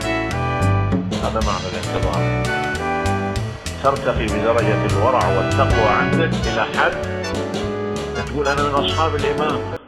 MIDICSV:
0, 0, Header, 1, 9, 480
1, 0, Start_track
1, 0, Key_signature, 2, "major"
1, 0, Tempo, 305966
1, 491, Time_signature, 4, 2, 24, 8
1, 15319, End_track
2, 0, Start_track
2, 0, Title_t, "Trumpet section"
2, 0, Program_c, 0, 61
2, 10076, Note_on_c, 0, 69, 78
2, 10078, Note_on_c, 0, 73, 70
2, 10079, Note_on_c, 0, 74, 71
2, 10079, Note_on_c, 0, 78, 89
2, 10275, Note_off_c, 0, 69, 0
2, 10276, Note_off_c, 0, 73, 0
2, 10277, Note_off_c, 0, 78, 0
2, 10278, Note_off_c, 0, 74, 0
2, 11333, Note_on_c, 0, 81, 94
2, 11335, Note_on_c, 0, 73, 80
2, 11337, Note_on_c, 0, 69, 83
2, 11339, Note_on_c, 0, 74, 79
2, 11457, Note_off_c, 0, 81, 0
2, 11459, Note_off_c, 0, 73, 0
2, 11460, Note_off_c, 0, 69, 0
2, 11461, Note_off_c, 0, 74, 0
2, 12774, Note_on_c, 0, 77, 94
2, 12775, Note_on_c, 0, 71, 82
2, 12776, Note_on_c, 0, 68, 83
2, 12781, Note_on_c, 0, 73, 82
2, 12901, Note_off_c, 0, 71, 0
2, 12901, Note_off_c, 0, 77, 0
2, 12902, Note_off_c, 0, 68, 0
2, 12905, Note_off_c, 0, 73, 0
2, 13256, Note_on_c, 0, 73, 74
2, 13258, Note_on_c, 0, 71, 81
2, 13258, Note_on_c, 0, 80, 104
2, 13261, Note_on_c, 0, 68, 90
2, 13383, Note_off_c, 0, 73, 0
2, 13384, Note_off_c, 0, 71, 0
2, 13384, Note_off_c, 0, 80, 0
2, 13386, Note_off_c, 0, 68, 0
2, 13920, Note_on_c, 0, 66, 93
2, 13921, Note_on_c, 0, 73, 84
2, 13925, Note_on_c, 0, 69, 88
2, 13925, Note_on_c, 0, 76, 104
2, 14645, Note_off_c, 0, 66, 0
2, 14646, Note_off_c, 0, 73, 0
2, 14647, Note_off_c, 0, 69, 0
2, 14647, Note_off_c, 0, 76, 0
2, 15319, End_track
3, 0, Start_track
3, 0, Title_t, "Trumpet section"
3, 0, Program_c, 1, 61
3, 42, Note_on_c, 1, 69, 87
3, 43, Note_on_c, 1, 76, 115
3, 51, Note_on_c, 1, 66, 102
3, 63, Note_on_c, 1, 61, 93
3, 473, Note_off_c, 1, 69, 0
3, 474, Note_off_c, 1, 76, 0
3, 478, Note_off_c, 1, 66, 0
3, 484, Note_off_c, 1, 61, 0
3, 503, Note_on_c, 1, 74, 102
3, 506, Note_on_c, 1, 79, 113
3, 507, Note_on_c, 1, 71, 99
3, 519, Note_on_c, 1, 64, 99
3, 1453, Note_off_c, 1, 74, 0
3, 1454, Note_off_c, 1, 79, 0
3, 1455, Note_off_c, 1, 71, 0
3, 1461, Note_off_c, 1, 64, 0
3, 2902, Note_on_c, 1, 74, 93
3, 2906, Note_on_c, 1, 69, 81
3, 2915, Note_on_c, 1, 59, 71
3, 2918, Note_on_c, 1, 66, 75
3, 3337, Note_off_c, 1, 74, 0
3, 3340, Note_off_c, 1, 69, 0
3, 3344, Note_off_c, 1, 59, 0
3, 3346, Note_off_c, 1, 66, 0
3, 3388, Note_on_c, 1, 74, 113
3, 3391, Note_on_c, 1, 69, 89
3, 3393, Note_on_c, 1, 66, 97
3, 3395, Note_on_c, 1, 59, 85
3, 3820, Note_off_c, 1, 74, 0
3, 3822, Note_off_c, 1, 66, 0
3, 3822, Note_off_c, 1, 69, 0
3, 3823, Note_off_c, 1, 59, 0
3, 3879, Note_on_c, 1, 78, 111
3, 3881, Note_on_c, 1, 62, 93
3, 3882, Note_on_c, 1, 69, 94
3, 3885, Note_on_c, 1, 71, 90
3, 4305, Note_off_c, 1, 78, 0
3, 4306, Note_off_c, 1, 62, 0
3, 4307, Note_off_c, 1, 69, 0
3, 4308, Note_off_c, 1, 71, 0
3, 4368, Note_on_c, 1, 64, 90
3, 4368, Note_on_c, 1, 79, 113
3, 4372, Note_on_c, 1, 74, 104
3, 4380, Note_on_c, 1, 71, 91
3, 5300, Note_off_c, 1, 64, 0
3, 5300, Note_off_c, 1, 79, 0
3, 5302, Note_off_c, 1, 74, 0
3, 5306, Note_off_c, 1, 71, 0
3, 6733, Note_on_c, 1, 66, 72
3, 6735, Note_on_c, 1, 74, 94
3, 6736, Note_on_c, 1, 57, 82
3, 6738, Note_on_c, 1, 73, 79
3, 7169, Note_off_c, 1, 66, 0
3, 7170, Note_off_c, 1, 74, 0
3, 7171, Note_off_c, 1, 57, 0
3, 7171, Note_off_c, 1, 73, 0
3, 7227, Note_on_c, 1, 67, 98
3, 7228, Note_on_c, 1, 57, 93
3, 7234, Note_on_c, 1, 74, 112
3, 7238, Note_on_c, 1, 63, 93
3, 7656, Note_off_c, 1, 67, 0
3, 7657, Note_off_c, 1, 57, 0
3, 7660, Note_off_c, 1, 74, 0
3, 7662, Note_off_c, 1, 63, 0
3, 7676, Note_on_c, 1, 67, 87
3, 7677, Note_on_c, 1, 57, 88
3, 7677, Note_on_c, 1, 75, 101
3, 7679, Note_on_c, 1, 74, 96
3, 8153, Note_off_c, 1, 67, 0
3, 8153, Note_off_c, 1, 75, 0
3, 8154, Note_off_c, 1, 57, 0
3, 8155, Note_off_c, 1, 74, 0
3, 8164, Note_on_c, 1, 71, 90
3, 8169, Note_on_c, 1, 67, 105
3, 8171, Note_on_c, 1, 62, 103
3, 8175, Note_on_c, 1, 76, 123
3, 8934, Note_off_c, 1, 71, 0
3, 8937, Note_off_c, 1, 67, 0
3, 8938, Note_off_c, 1, 62, 0
3, 8940, Note_off_c, 1, 76, 0
3, 8973, Note_on_c, 1, 73, 103
3, 8978, Note_on_c, 1, 64, 95
3, 8980, Note_on_c, 1, 71, 105
3, 8986, Note_on_c, 1, 78, 115
3, 9849, Note_off_c, 1, 73, 0
3, 9852, Note_off_c, 1, 64, 0
3, 9852, Note_off_c, 1, 71, 0
3, 9855, Note_off_c, 1, 78, 0
3, 15319, End_track
4, 0, Start_track
4, 0, Title_t, "Saxophone section"
4, 0, Program_c, 2, 65
4, 10116, Note_on_c, 2, 50, 81
4, 10124, Note_on_c, 2, 61, 81
4, 10130, Note_on_c, 2, 57, 71
4, 10133, Note_on_c, 2, 66, 88
4, 10366, Note_off_c, 2, 61, 0
4, 10372, Note_off_c, 2, 50, 0
4, 10379, Note_on_c, 2, 62, 80
4, 10380, Note_off_c, 2, 57, 0
4, 10380, Note_on_c, 2, 54, 78
4, 10382, Note_off_c, 2, 66, 0
4, 10385, Note_on_c, 2, 61, 75
4, 10386, Note_on_c, 2, 69, 86
4, 10538, Note_off_c, 2, 62, 0
4, 10552, Note_on_c, 2, 66, 85
4, 10553, Note_on_c, 2, 57, 85
4, 10556, Note_on_c, 2, 62, 84
4, 10557, Note_on_c, 2, 73, 94
4, 10559, Note_off_c, 2, 54, 0
4, 10561, Note_off_c, 2, 61, 0
4, 10562, Note_off_c, 2, 69, 0
4, 10830, Note_off_c, 2, 66, 0
4, 10831, Note_off_c, 2, 57, 0
4, 10832, Note_off_c, 2, 62, 0
4, 10832, Note_off_c, 2, 73, 0
4, 10863, Note_on_c, 2, 57, 84
4, 10865, Note_on_c, 2, 74, 92
4, 10869, Note_on_c, 2, 61, 85
4, 10869, Note_on_c, 2, 66, 83
4, 11031, Note_off_c, 2, 57, 0
4, 11037, Note_off_c, 2, 66, 0
4, 11042, Note_off_c, 2, 74, 0
4, 11045, Note_off_c, 2, 61, 0
4, 11047, Note_on_c, 2, 73, 99
4, 11050, Note_on_c, 2, 57, 86
4, 11054, Note_on_c, 2, 62, 79
4, 11056, Note_on_c, 2, 66, 89
4, 11333, Note_on_c, 2, 71, 88
4, 11338, Note_on_c, 2, 55, 76
4, 11339, Note_off_c, 2, 73, 0
4, 11341, Note_off_c, 2, 57, 0
4, 11343, Note_off_c, 2, 62, 0
4, 11344, Note_off_c, 2, 66, 0
4, 11344, Note_on_c, 2, 61, 84
4, 11348, Note_on_c, 2, 64, 76
4, 11516, Note_off_c, 2, 61, 0
4, 11517, Note_off_c, 2, 71, 0
4, 11520, Note_off_c, 2, 55, 0
4, 11525, Note_off_c, 2, 64, 0
4, 11535, Note_on_c, 2, 61, 77
4, 11539, Note_on_c, 2, 69, 92
4, 11540, Note_on_c, 2, 54, 69
4, 11541, Note_on_c, 2, 62, 77
4, 11787, Note_off_c, 2, 54, 0
4, 11800, Note_off_c, 2, 62, 0
4, 11805, Note_on_c, 2, 54, 80
4, 11809, Note_on_c, 2, 68, 96
4, 11819, Note_on_c, 2, 62, 88
4, 11821, Note_on_c, 2, 59, 79
4, 11824, Note_off_c, 2, 61, 0
4, 11826, Note_off_c, 2, 69, 0
4, 12896, Note_off_c, 2, 54, 0
4, 12903, Note_off_c, 2, 62, 0
4, 13196, Note_off_c, 2, 68, 0
4, 13202, Note_off_c, 2, 59, 0
4, 14475, Note_on_c, 2, 69, 92
4, 14476, Note_on_c, 2, 64, 71
4, 14477, Note_on_c, 2, 61, 79
4, 14485, Note_on_c, 2, 54, 73
4, 14722, Note_off_c, 2, 69, 0
4, 14723, Note_off_c, 2, 64, 0
4, 14724, Note_off_c, 2, 61, 0
4, 14728, Note_off_c, 2, 54, 0
4, 14756, Note_on_c, 2, 55, 70
4, 14761, Note_on_c, 2, 64, 79
4, 14766, Note_on_c, 2, 71, 90
4, 14767, Note_on_c, 2, 61, 73
4, 14905, Note_off_c, 2, 55, 0
4, 14908, Note_off_c, 2, 64, 0
4, 14911, Note_off_c, 2, 61, 0
4, 14911, Note_off_c, 2, 71, 0
4, 14936, Note_on_c, 2, 64, 78
4, 14942, Note_on_c, 2, 61, 79
4, 14946, Note_on_c, 2, 69, 84
4, 14948, Note_on_c, 2, 54, 81
4, 15194, Note_off_c, 2, 64, 0
4, 15197, Note_off_c, 2, 61, 0
4, 15198, Note_off_c, 2, 69, 0
4, 15199, Note_off_c, 2, 54, 0
4, 15233, Note_on_c, 2, 64, 80
4, 15240, Note_on_c, 2, 61, 82
4, 15247, Note_on_c, 2, 55, 84
4, 15248, Note_on_c, 2, 71, 93
4, 15319, Note_off_c, 2, 55, 0
4, 15319, Note_off_c, 2, 61, 0
4, 15319, Note_off_c, 2, 64, 0
4, 15319, Note_off_c, 2, 71, 0
4, 15319, End_track
5, 0, Start_track
5, 0, Title_t, "Grand piano"
5, 0, Program_c, 3, 0
5, 11488, Note_on_c, 3, 57, 50
5, 11491, Note_on_c, 3, 61, 46
5, 11503, Note_on_c, 3, 64, 50
5, 11504, Note_on_c, 3, 62, 44
5, 11514, Note_on_c, 3, 66, 58
5, 11771, Note_off_c, 3, 57, 0
5, 11773, Note_off_c, 3, 61, 0
5, 11779, Note_off_c, 3, 62, 0
5, 11779, Note_off_c, 3, 64, 0
5, 11784, Note_off_c, 3, 66, 0
5, 13737, Note_on_c, 3, 54, 63
5, 13744, Note_on_c, 3, 57, 55
5, 13748, Note_on_c, 3, 61, 65
5, 13762, Note_on_c, 3, 64, 62
5, 13762, Note_on_c, 3, 66, 73
5, 13907, Note_off_c, 3, 54, 0
5, 13910, Note_off_c, 3, 57, 0
5, 13912, Note_off_c, 3, 61, 0
5, 13919, Note_off_c, 3, 64, 0
5, 13919, Note_off_c, 3, 66, 0
5, 14700, Note_on_c, 3, 54, 63
5, 14700, Note_on_c, 3, 57, 59
5, 14705, Note_on_c, 3, 61, 56
5, 14707, Note_on_c, 3, 64, 63
5, 14718, Note_on_c, 3, 66, 68
5, 14870, Note_off_c, 3, 57, 0
5, 14871, Note_off_c, 3, 54, 0
5, 14873, Note_off_c, 3, 61, 0
5, 14874, Note_off_c, 3, 64, 0
5, 14879, Note_off_c, 3, 66, 0
5, 15319, End_track
6, 0, Start_track
6, 0, Title_t, "Trombone section"
6, 0, Program_c, 4, 61
6, 45, Note_on_c, 4, 64, 89
6, 48, Note_on_c, 4, 61, 96
6, 50, Note_on_c, 4, 57, 82
6, 475, Note_off_c, 4, 64, 0
6, 476, Note_off_c, 4, 61, 0
6, 478, Note_off_c, 4, 57, 0
6, 494, Note_on_c, 4, 59, 98
6, 494, Note_on_c, 4, 67, 91
6, 499, Note_on_c, 4, 62, 91
6, 1448, Note_off_c, 4, 59, 0
6, 1448, Note_off_c, 4, 67, 0
6, 1451, Note_off_c, 4, 62, 0
6, 2882, Note_on_c, 4, 57, 69
6, 2883, Note_on_c, 4, 62, 71
6, 2888, Note_on_c, 4, 59, 68
6, 3326, Note_off_c, 4, 57, 0
6, 3327, Note_off_c, 4, 62, 0
6, 3330, Note_off_c, 4, 59, 0
6, 3350, Note_on_c, 4, 57, 82
6, 3359, Note_on_c, 4, 54, 83
6, 3363, Note_on_c, 4, 62, 77
6, 3800, Note_off_c, 4, 57, 0
6, 3804, Note_off_c, 4, 54, 0
6, 3806, Note_off_c, 4, 62, 0
6, 3842, Note_on_c, 4, 57, 96
6, 3842, Note_on_c, 4, 66, 89
6, 3846, Note_on_c, 4, 62, 85
6, 4285, Note_off_c, 4, 57, 0
6, 4285, Note_off_c, 4, 66, 0
6, 4287, Note_off_c, 4, 62, 0
6, 4326, Note_on_c, 4, 59, 92
6, 4331, Note_on_c, 4, 62, 98
6, 4337, Note_on_c, 4, 67, 94
6, 5279, Note_off_c, 4, 59, 0
6, 5281, Note_off_c, 4, 62, 0
6, 5284, Note_off_c, 4, 67, 0
6, 6710, Note_on_c, 4, 57, 83
6, 6717, Note_on_c, 4, 62, 74
6, 6719, Note_on_c, 4, 54, 77
6, 7156, Note_off_c, 4, 57, 0
6, 7160, Note_off_c, 4, 62, 0
6, 7162, Note_off_c, 4, 54, 0
6, 7181, Note_on_c, 4, 63, 85
6, 7191, Note_on_c, 4, 55, 80
6, 7192, Note_on_c, 4, 57, 82
6, 7632, Note_off_c, 4, 63, 0
6, 7637, Note_off_c, 4, 55, 0
6, 7638, Note_off_c, 4, 57, 0
6, 7679, Note_on_c, 4, 57, 80
6, 7680, Note_on_c, 4, 63, 83
6, 7684, Note_on_c, 4, 55, 88
6, 8153, Note_off_c, 4, 55, 0
6, 8154, Note_off_c, 4, 57, 0
6, 8155, Note_off_c, 4, 63, 0
6, 8162, Note_on_c, 4, 59, 93
6, 8165, Note_on_c, 4, 64, 97
6, 8172, Note_on_c, 4, 55, 96
6, 8925, Note_off_c, 4, 55, 0
6, 8933, Note_off_c, 4, 59, 0
6, 8934, Note_off_c, 4, 64, 0
6, 8944, Note_on_c, 4, 55, 97
6, 8944, Note_on_c, 4, 61, 113
6, 8952, Note_on_c, 4, 66, 96
6, 9834, Note_off_c, 4, 55, 0
6, 9835, Note_off_c, 4, 61, 0
6, 9838, Note_off_c, 4, 66, 0
6, 15319, End_track
7, 0, Start_track
7, 0, Title_t, "Upright bass"
7, 0, Program_c, 5, 32
7, 9, Note_on_c, 5, 33, 92
7, 446, Note_off_c, 5, 33, 0
7, 455, Note_on_c, 5, 28, 88
7, 926, Note_off_c, 5, 28, 0
7, 936, Note_on_c, 5, 31, 103
7, 1408, Note_off_c, 5, 31, 0
7, 1418, Note_on_c, 5, 33, 92
7, 1875, Note_off_c, 5, 33, 0
7, 1885, Note_on_c, 5, 37, 86
7, 2359, Note_off_c, 5, 37, 0
7, 2368, Note_on_c, 5, 38, 100
7, 2659, Note_off_c, 5, 38, 0
7, 2846, Note_on_c, 5, 33, 105
7, 3318, Note_off_c, 5, 33, 0
7, 3327, Note_on_c, 5, 35, 96
7, 3804, Note_off_c, 5, 35, 0
7, 3813, Note_on_c, 5, 38, 88
7, 4275, Note_off_c, 5, 38, 0
7, 4284, Note_on_c, 5, 40, 89
7, 4764, Note_off_c, 5, 40, 0
7, 4776, Note_on_c, 5, 43, 107
7, 5250, Note_off_c, 5, 43, 0
7, 5265, Note_on_c, 5, 45, 100
7, 5545, Note_off_c, 5, 45, 0
7, 5731, Note_on_c, 5, 40, 100
7, 6197, Note_off_c, 5, 40, 0
7, 6206, Note_on_c, 5, 38, 102
7, 6684, Note_off_c, 5, 38, 0
7, 6692, Note_on_c, 5, 37, 95
7, 6853, Note_off_c, 5, 37, 0
7, 6853, Note_on_c, 5, 33, 66
7, 7015, Note_off_c, 5, 33, 0
7, 7024, Note_on_c, 5, 30, 76
7, 7170, Note_off_c, 5, 30, 0
7, 7179, Note_on_c, 5, 35, 87
7, 7645, Note_off_c, 5, 35, 0
7, 7655, Note_on_c, 5, 31, 101
7, 7938, Note_off_c, 5, 31, 0
7, 8136, Note_on_c, 5, 28, 92
7, 8608, Note_off_c, 5, 28, 0
7, 8621, Note_on_c, 5, 31, 107
7, 9092, Note_off_c, 5, 31, 0
7, 9103, Note_on_c, 5, 33, 84
7, 9252, Note_on_c, 5, 31, 64
7, 9276, Note_off_c, 5, 33, 0
7, 9408, Note_off_c, 5, 31, 0
7, 9417, Note_on_c, 5, 28, 69
7, 9573, Note_off_c, 5, 28, 0
7, 9581, Note_on_c, 5, 35, 90
7, 10053, Note_off_c, 5, 35, 0
7, 10078, Note_on_c, 5, 38, 85
7, 10522, Note_off_c, 5, 38, 0
7, 10531, Note_on_c, 5, 40, 84
7, 10999, Note_off_c, 5, 40, 0
7, 11009, Note_on_c, 5, 42, 78
7, 11475, Note_off_c, 5, 42, 0
7, 11484, Note_on_c, 5, 43, 83
7, 11961, Note_off_c, 5, 43, 0
7, 11970, Note_on_c, 5, 44, 90
7, 12438, Note_off_c, 5, 44, 0
7, 12447, Note_on_c, 5, 38, 90
7, 12932, Note_off_c, 5, 38, 0
7, 12946, Note_on_c, 5, 37, 86
7, 13409, Note_off_c, 5, 37, 0
7, 13419, Note_on_c, 5, 32, 85
7, 13900, Note_off_c, 5, 32, 0
7, 13915, Note_on_c, 5, 30, 84
7, 14382, Note_off_c, 5, 30, 0
7, 14391, Note_on_c, 5, 33, 89
7, 14678, Note_off_c, 5, 33, 0
7, 14895, Note_on_c, 5, 31, 83
7, 15319, Note_off_c, 5, 31, 0
7, 15319, End_track
8, 0, Start_track
8, 0, Title_t, "Muted upright bass strokes"
8, 2668, Note_on_c, 9, 29, 43
8, 2825, Note_off_c, 9, 29, 0
8, 5552, Note_on_c, 9, 29, 44
8, 5709, Note_off_c, 9, 29, 0
8, 14708, Note_on_c, 9, 29, 41
8, 14864, Note_off_c, 9, 29, 0
8, 15319, End_track
9, 0, Start_track
9, 0, Title_t, "Drums"
9, 15, Note_on_c, 9, 44, 58
9, 15, Note_on_c, 9, 51, 75
9, 172, Note_off_c, 9, 44, 0
9, 172, Note_off_c, 9, 51, 0
9, 483, Note_on_c, 9, 51, 76
9, 640, Note_off_c, 9, 51, 0
9, 964, Note_on_c, 9, 44, 60
9, 964, Note_on_c, 9, 48, 51
9, 1121, Note_off_c, 9, 44, 0
9, 1121, Note_off_c, 9, 48, 0
9, 1441, Note_on_c, 9, 48, 86
9, 1598, Note_off_c, 9, 48, 0
9, 1744, Note_on_c, 9, 38, 85
9, 1901, Note_off_c, 9, 38, 0
9, 1921, Note_on_c, 9, 38, 62
9, 1921, Note_on_c, 9, 44, 59
9, 2078, Note_off_c, 9, 38, 0
9, 2078, Note_off_c, 9, 44, 0
9, 2215, Note_on_c, 9, 49, 101
9, 2218, Note_on_c, 9, 36, 78
9, 2372, Note_off_c, 9, 49, 0
9, 2375, Note_off_c, 9, 36, 0
9, 2696, Note_on_c, 9, 38, 53
9, 2853, Note_off_c, 9, 38, 0
9, 2870, Note_on_c, 9, 44, 60
9, 2870, Note_on_c, 9, 51, 82
9, 3027, Note_off_c, 9, 44, 0
9, 3027, Note_off_c, 9, 51, 0
9, 3176, Note_on_c, 9, 36, 83
9, 3178, Note_on_c, 9, 51, 57
9, 3333, Note_off_c, 9, 36, 0
9, 3335, Note_off_c, 9, 51, 0
9, 3346, Note_on_c, 9, 51, 75
9, 3503, Note_off_c, 9, 51, 0
9, 3835, Note_on_c, 9, 44, 57
9, 3835, Note_on_c, 9, 51, 87
9, 3992, Note_off_c, 9, 44, 0
9, 3992, Note_off_c, 9, 51, 0
9, 4133, Note_on_c, 9, 51, 53
9, 4290, Note_off_c, 9, 51, 0
9, 4313, Note_on_c, 9, 51, 79
9, 4470, Note_off_c, 9, 51, 0
9, 4794, Note_on_c, 9, 44, 58
9, 4794, Note_on_c, 9, 51, 72
9, 4951, Note_off_c, 9, 44, 0
9, 4951, Note_off_c, 9, 51, 0
9, 5265, Note_on_c, 9, 51, 80
9, 5422, Note_off_c, 9, 51, 0
9, 5742, Note_on_c, 9, 44, 73
9, 5742, Note_on_c, 9, 51, 84
9, 5899, Note_off_c, 9, 44, 0
9, 5899, Note_off_c, 9, 51, 0
9, 6037, Note_on_c, 9, 51, 57
9, 6193, Note_off_c, 9, 51, 0
9, 6214, Note_on_c, 9, 51, 73
9, 6371, Note_off_c, 9, 51, 0
9, 6527, Note_on_c, 9, 36, 75
9, 6684, Note_off_c, 9, 36, 0
9, 6715, Note_on_c, 9, 44, 71
9, 6715, Note_on_c, 9, 51, 74
9, 6872, Note_off_c, 9, 44, 0
9, 6872, Note_off_c, 9, 51, 0
9, 7190, Note_on_c, 9, 51, 73
9, 7347, Note_off_c, 9, 51, 0
9, 7675, Note_on_c, 9, 44, 67
9, 7675, Note_on_c, 9, 51, 86
9, 7832, Note_off_c, 9, 44, 0
9, 7832, Note_off_c, 9, 51, 0
9, 8170, Note_on_c, 9, 51, 86
9, 8327, Note_off_c, 9, 51, 0
9, 8649, Note_on_c, 9, 44, 58
9, 8649, Note_on_c, 9, 51, 78
9, 8806, Note_off_c, 9, 44, 0
9, 8806, Note_off_c, 9, 51, 0
9, 8943, Note_on_c, 9, 36, 102
9, 8944, Note_on_c, 9, 49, 86
9, 9100, Note_off_c, 9, 36, 0
9, 9101, Note_off_c, 9, 49, 0
9, 9417, Note_on_c, 9, 48, 64
9, 9574, Note_off_c, 9, 48, 0
9, 9609, Note_on_c, 9, 44, 53
9, 9609, Note_on_c, 9, 48, 93
9, 9765, Note_off_c, 9, 44, 0
9, 9765, Note_off_c, 9, 48, 0
9, 9907, Note_on_c, 9, 38, 93
9, 10064, Note_off_c, 9, 38, 0
9, 10084, Note_on_c, 9, 36, 77
9, 10097, Note_on_c, 9, 49, 73
9, 10241, Note_off_c, 9, 36, 0
9, 10254, Note_off_c, 9, 49, 0
9, 10567, Note_on_c, 9, 38, 66
9, 10567, Note_on_c, 9, 44, 54
9, 10567, Note_on_c, 9, 51, 58
9, 10724, Note_off_c, 9, 38, 0
9, 10724, Note_off_c, 9, 44, 0
9, 10724, Note_off_c, 9, 51, 0
9, 10860, Note_on_c, 9, 51, 43
9, 11017, Note_off_c, 9, 51, 0
9, 11034, Note_on_c, 9, 51, 55
9, 11191, Note_off_c, 9, 51, 0
9, 11521, Note_on_c, 9, 38, 61
9, 11521, Note_on_c, 9, 44, 46
9, 11521, Note_on_c, 9, 51, 66
9, 11678, Note_off_c, 9, 38, 0
9, 11678, Note_off_c, 9, 44, 0
9, 11678, Note_off_c, 9, 51, 0
9, 11824, Note_on_c, 9, 38, 80
9, 11824, Note_on_c, 9, 51, 65
9, 11980, Note_off_c, 9, 38, 0
9, 11980, Note_off_c, 9, 51, 0
9, 12489, Note_on_c, 9, 38, 63
9, 12489, Note_on_c, 9, 44, 54
9, 12489, Note_on_c, 9, 51, 66
9, 12646, Note_off_c, 9, 38, 0
9, 12646, Note_off_c, 9, 44, 0
9, 12646, Note_off_c, 9, 51, 0
9, 12970, Note_on_c, 9, 51, 60
9, 13127, Note_off_c, 9, 51, 0
9, 13450, Note_on_c, 9, 38, 69
9, 13450, Note_on_c, 9, 44, 52
9, 13450, Note_on_c, 9, 51, 72
9, 13607, Note_off_c, 9, 38, 0
9, 13607, Note_off_c, 9, 44, 0
9, 13607, Note_off_c, 9, 51, 0
9, 13756, Note_on_c, 9, 51, 48
9, 13913, Note_off_c, 9, 51, 0
9, 13934, Note_on_c, 9, 51, 65
9, 14091, Note_off_c, 9, 51, 0
9, 14415, Note_on_c, 9, 38, 61
9, 14415, Note_on_c, 9, 44, 53
9, 14415, Note_on_c, 9, 51, 62
9, 14572, Note_off_c, 9, 38, 0
9, 14572, Note_off_c, 9, 44, 0
9, 14572, Note_off_c, 9, 51, 0
9, 14710, Note_on_c, 9, 51, 50
9, 14867, Note_off_c, 9, 51, 0
9, 14894, Note_on_c, 9, 51, 58
9, 15051, Note_off_c, 9, 51, 0
9, 15319, End_track
0, 0, End_of_file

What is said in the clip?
هذا معنى الانتظار. ترتقي بدرجة الورع والتقوى عندك إلى حد تقول أنا من أصحاب الإمام.